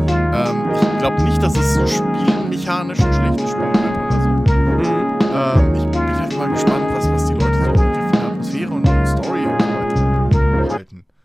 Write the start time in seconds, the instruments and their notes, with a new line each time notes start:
Already playing: fingered electric bass D#2, felt piano D#3 F#3 D#4 G#4 A#4 C#5, ambient pad F#3 G#3 A#3 C#4
0.08 muted trumpet F4, closed hi-hat
0.45 muted trumpet G#4, closed hi-hat, shaker
0.65 felt piano D#3 D#4 F#4 G#4
0.69 felt piano A#4 D#5
0.82 snare, closed hi-hat
1.04 muted fingered electric bass stroke
1.18 fingered electric bass D#2, shaker
1.54 fingered electric bass C#2, muted trumpet A#4, closed hi-hat
1.75 felt piano D#3 D#4 F#4 G#4
1.79 felt piano A#4 C5
1.91 muted trumpet G#4, closed hi-hat, shaker
2.28 snare, closed hi-hat
2.65 shaker
2.98 fingered electric bass C#2, felt piano C#3 C#4 D#4, ambient pad F4, muted trumpet F4, kick, closed hi-hat
3.03 felt piano F4 A#4
3.38 muted trumpet G#4, closed hi-hat, shaker
3.58 felt piano A#2 C#4 D#4
3.62 felt piano F4 C#5
3.74 snare, closed hi-hat
3.97 muted fingered electric bass stroke
4.10 fingered electric bass C2, shaker
4.46 fingered electric bass C#2, muted trumpet A#4, kick, closed hi-hat
4.66 felt piano C#3 C#4 D#4
4.71 felt piano F4 G#4
4.83 muted trumpet G#4, shaker
5.20 snare, closed hi-hat
5.53 fingered electric bass D#2, felt piano D#3 F#3 D#4 G#4, ambient pad F#3 G#3, kick
5.57 felt piano A#4 C#5, shaker
5.93 muted trumpet F4, closed hi-hat
6.30 muted trumpet G#4, closed hi-hat, shaker
6.50 felt piano D#3 D#4 F#4 G#4
6.54 felt piano A#4 D#5
6.67 snare, closed hi-hat
6.90 muted fingered electric bass stroke
7.03 fingered electric bass D#2, shaker
7.39 fingered electric bass C#2, muted trumpet A#4, closed hi-hat
7.60 felt piano D#3 D#4 F#4 G#4
7.64 felt piano A#4 C5
7.75 muted trumpet G#4, kick, shaker
8.13 snare, closed hi-hat
8.50 shaker
8.84 fingered electric bass C#2, felt piano C#3 C#4 D#4, ambient pad A#3 F4, muted trumpet F4, kick, closed hi-hat
8.88 felt piano F4 A#4
9.23 muted trumpet G#4, closed hi-hat, shaker
9.44 felt piano A#2 C#4 D#4
9.48 felt piano F4 G#4
9.60 snare, closed hi-hat
9.82 muted fingered electric bass stroke
9.95 fingered electric bass C2, shaker
10.31 fingered electric bass C#2, muted trumpet A#4, kick, closed hi-hat
10.53 felt piano C#3 C#4 D#4
10.57 felt piano F4 C5
10.69 muted trumpet G#4, shaker